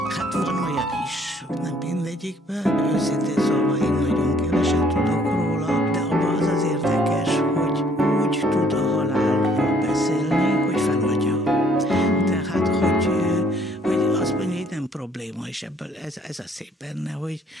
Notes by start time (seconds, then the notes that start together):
Already playing: G#2 F#3 C4
0.05 D#6
0.20 E6
0.34 C#3 E3 B3 D#6
0.48 C#6
0.63 B5
0.77 A5
0.92 G#5
1.49 C#3 E3 B3
2.65 C#3 G#3 B3 D#4 E4
2.94 C#3 G#3 B3 D#4 E4
3.37 C#3 G#3 B3 D#4 F#4
3.81 E2 G#3 B3 D4 F#4
4.10 E2 G#3 B3 D4 F#4
4.52 E2 G#3 B3 D4 F#4 D5
4.67 F#5
4.82 G#5
4.96 A2 B3 C#4 G#4
5.25 A2 B3 C#4 G#4
5.68 A2 B3 C#4 G#4
6.11 E3 B3 D4 F#4 G4 A4
6.40 E3 B3 D4 F#4 G4 A4
6.83 A2 C#4 F4 G4 C5
6.98 F5
7.12 C#5
7.27 D3 C#4 E4 F#4 A4
7.56 D3 C#4 E4 F#4 A4
7.99 D3 C#4 E4 F#4 A4
8.42 G#2 C4 D#4 F#4 A4
8.72 G#2 C4 D#4 F#4 A4
9.15 G#2 C4 D#4 F#4 A4
9.29 D#5
9.44 F#5
9.58 C#3 B3 D#4 E4 G#4
9.87 C#3 B3 D#4 E4 G#4
10.31 C#3 B3 D#4 E4 G#4
10.74 G#2 B3 D4 F#4
11.02 G#2 B3 D4 F#4
11.46 C#3 B3 D#4 F4 G#5
11.61 F5
11.75 C#5
11.90 F#2 A3 C#4 E4 G#4
12.54 F#2 A3 C#4 E4 F#4
12.61 F#2 A3 C#4 E4 G#4
12.82 F#2 A3 C#4 E4 G#4
13.05 G#2 C4 D#4 F#4
13.84 G#2 C4 D#4 F#4
14.21 C#3 B3 D#4 E4 G#4